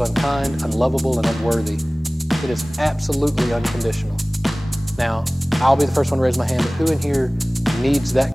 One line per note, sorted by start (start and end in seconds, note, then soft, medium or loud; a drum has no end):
0.00 0.41 A#1 medium
0.05 shaker soft
0.17 snare loud
0.17 shaker soft
0.44 2.82 D#2 medium
0.44 shaker medium
0.59 shaker soft
0.71 shaker soft
0.98 shaker medium
1.13 shaker soft
1.24 snare loud
1.24 shaker soft
1.52 shaker medium
1.66 shaker soft
1.79 shaker soft
2.05 shaker medium
2.20 shaker soft
2.31 snare loud
2.31 shaker soft
2.59 shaker medium
2.74 shaker soft
2.85 4.97 G#1 medium
2.85 shaker soft
3.13 shaker medium
3.27 shaker soft
3.38 snare loud
3.38 shaker soft
3.65 snare medium
3.65 shaker medium
3.81 shaker soft
3.93 shaker soft
4.19 shaker medium
4.34 shaker soft
4.45 snare loud
4.45 shaker soft
4.73 shaker medium
4.88 shaker soft
4.98 7.11 F1 medium
4.98 shaker soft
5.27 shaker medium
5.41 shaker soft
5.53 snare loud
5.53 shaker soft
5.80 shaker medium
5.95 shaker soft
6.07 shaker soft
6.34 shaker medium
6.48 shaker soft
6.60 snare loud
6.60 shaker soft
6.87 shaker medium
7.02 shaker soft
7.13 8.32 A#1 medium
7.13 shaker soft
7.41 shaker medium
7.55 shaker soft
7.67 snare loud
7.67 shaker soft
7.94 shaker medium
8.09 shaker soft
8.21 shaker soft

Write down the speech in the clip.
unkind, unlovable, and unworthy. It is absolutely unconditional. Now, I'll be the first one to raise my hand, but who in here needs that